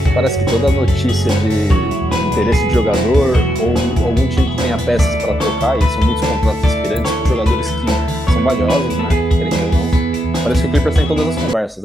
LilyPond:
<<
  \new Staff \with { instrumentName = "Clean electric guitar" } { \time 4/4 \key e \mixolydian \tempo 4 = 146 fis'2. r4 | cis''4 b'4 gis'4 fis'4 | fis'2. r4 | d''4 cis''4 b'4 a'4 |
d''4 cis''4 b'4 a'4 | cis''4 b'8. a'16 gis'2~ | gis'2. r4 | }
  \new Staff \with { instrumentName = "Clean electric guitar" } { \time 4/4 \key e \mixolydian <fis a cis' gis'>8 cis'8 gis'8 cis'8 a8 gis'8 cis'8 a8 | fis8 e'8 gis'8 d'16 e'16 b8 gis'8 e'8 b8 | fis8 e'8 gis'8 e'8 b8 fis'16 gis'16 e'8 b8 | a8 e'8 a'8 e'8 a8 a'8 d'16 e'16 a8 |
a8 e'8 a'8 d'16 e'16 a8 a'8 e'8 a8 | b8 e'8 gis'8 e'8 b8 gis'8 d'16 e'16 b8 | b8 e'8 gis'8 e'8 b8 fis'16 gis'16 e'8 b8 | }
  \new Staff \with { instrumentName = "Steel-string acoustic guitar" } { \time 4/4 \key e \mixolydian <fis, cis a cis' fis' gis'>4. <a cis' fis' gis'>4 <a cis' fis' gis'>8 <a cis' fis' gis'>8 <a cis' fis' gis'>8 | <e gis b e' fis'>4. <gis b e' fis'>4 <gis b e' fis'>8 <gis b e' fis'>8 <gis b e' fis'>8 | <e gis b e' fis'>4. <gis b e' fis'>4 <gis b e' fis'>8 <gis b e' fis'>8 <gis b e' fis'>8 | <d e a e' a'>4. <e a e' a'>4 <e a e' a'>8 <e a e' a'>8 <e a e' a'>8 |
<d e a e' a'>4. <e a e' a'>4 <e a e' a'>8 <e a e' a'>8 <e a e' a'>8 | <e b e' gis'>4. <e b e' gis'>4 <e b e' gis'>8 <e b e' gis'>8 <e b e' gis'>8 | <e b e' gis'>4. <e b e' gis'>4 <e b e' gis'>8 <e b e' gis'>8 <e b e' gis'>8 | }
  \new Staff \with { instrumentName = "Picked electric bass" } { \clef bass \time 4/4 \key e \mixolydian fis,,8 r16 fis,,16 fis,,8 fis,,8 fis,,8 fis,,8 fis,,8 fis,,8 | e,,8 r16 e,,16 e,,8 e,,8 e,,8 e,,8 e,,8 e,,8 | e,,8 r16 e,,16 e,,8 e,,8 e,,8 e,,8 e,,8 e,,8 | d,8 r16 d,16 d,8 d,8 d,8 d,8 d,8 d,8 |
d,8 r16 d,16 d,8 d,8 d,8 d,8 d,8 d,8 | e,8 r16 e,16 e,8 e,8 e,8 e,8 e,8 e,8 | e,8 r16 e,16 e,8 e,8 e,8 e,8 e,8 e,8 | }
  \new DrumStaff \with { instrumentName = "Drums" } \drummode { \time 4/4 <hh bd>8 hh8 <hh sn>8 <hh bd>8 <hh bd>8 hh8 <hh sn>8 hho8 | <hh bd>8 hh8 <hh sn>8 hh8 <hh bd>8 <hh bd>8 <hh sn>8 <hho bd>8 | <hh bd>8 hh8 <hh sn>8 <hh bd>8 <hh bd>8 <hh bd>8 <hh sn>8 hh8 | <hh bd>8 hh8 <hh sn>8 hh8 <hh bd>8 <hh bd>8 <hh sn>8 <hho bd>8 |
<hh bd>8 hh8 <hh sn>8 <hh bd>8 <hh bd>8 hh8 <hh sn>8 hho8 | <hh bd>8 hh8 <hh sn>8 hh8 <hh bd>8 <hh bd>8 <hh sn>8 <hho bd>8 | <hh bd>8 hh8 <hh sn>8 <hh bd>8 <hh bd>8 <hh bd>8 sn8 sn16 sn16 | }
>>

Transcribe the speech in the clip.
parece que toda notícia de, de interesse de jogador ou algum time que tenha peças para trocar, e são muitos contratos inspirantes por jogadores que são valiosos, né? Querendo ou não. Parece que o Clippers tem todas as conversas,